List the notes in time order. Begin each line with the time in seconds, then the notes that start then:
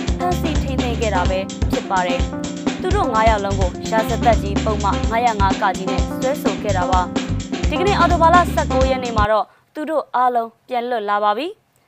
Already playing: F3 G3 C4 D4 F4
0.07 F3, kick, closed hi-hat, muted conga, high conga
0.20 C4, closed hi-hat
0.31 D2, closed hi-hat
0.44 D4, snare
0.55 kick, closed hi-hat, high conga, low conga
0.68 closed hi-hat
0.78 snare, closed hi-hat
0.90 snare, high conga
1.02 closed hi-hat, muted conga
1.15 C4, snare, closed hi-hat
1.25 G3, kick, closed hi-hat, high conga
1.50 closed hi-hat
1.62 G1, kick, closed hi-hat, high conga, low conga
1.73 snare, closed hi-hat
1.85 F4
1.96 F3, closed hi-hat, muted conga, high conga
2.09 C4, snare, closed hi-hat
2.19 kick, closed hi-hat
2.33 D4
2.43 closed hi-hat, high conga, low conga
2.56 closed hi-hat, muted conga
2.67 snare, closed hi-hat
2.79 high conga
2.90 G1, kick, closed hi-hat
3.04 C4, closed hi-hat
3.15 G3, closed hi-hat, high conga
3.26 kick, closed hi-hat
3.38 closed hi-hat
3.50 G1, closed hi-hat, high conga, low conga
3.61 kick, closed hi-hat
3.74 F4, closed hi-hat
3.85 F3, closed hi-hat, muted conga, high conga
3.97 C4, snare, closed hi-hat
4.09 D2, closed hi-hat
4.22 D4, snare
4.32 kick, closed hi-hat, high conga, low conga
4.46 closed hi-hat
4.56 snare, closed hi-hat
4.69 snare, closed hi-hat, high conga
4.79 closed hi-hat, muted conga
4.92 C4, snare, closed hi-hat
5.03 G3, kick, closed hi-hat, high conga
5.27 closed hi-hat
5.39 G1, kick, closed hi-hat, high conga, low conga
5.50 snare, closed hi-hat
5.63 F4
5.74 F3, closed hi-hat, muted conga, high conga
5.87 C4, snare, closed hi-hat
5.98 kick, closed hi-hat
6.11 D4
6.21 closed hi-hat, high conga, low conga
6.34 closed hi-hat, muted conga
6.46 snare, closed hi-hat
6.58 high conga
6.69 G1, closed hi-hat
6.82 C4, closed hi-hat
6.93 G3, kick, closed hi-hat, high conga
7.16 snare, closed hi-hat
7.29 G1, closed hi-hat, high conga, low conga
7.40 closed hi-hat
7.52 F4, snare
7.63 F3, kick, closed hi-hat, muted conga, high conga
7.76 C4, closed hi-hat
7.87 D2, closed hi-hat
7.99 D4, snare
8.10 kick, closed hi-hat, high conga, low conga
8.24 closed hi-hat
8.34 snare, closed hi-hat
8.47 snare, high conga
8.57 closed hi-hat, muted conga
8.70 C4, snare, closed hi-hat
8.81 G3, kick, closed hi-hat, high conga
9.05 closed hi-hat
9.17 G1, kick, closed hi-hat, high conga, low conga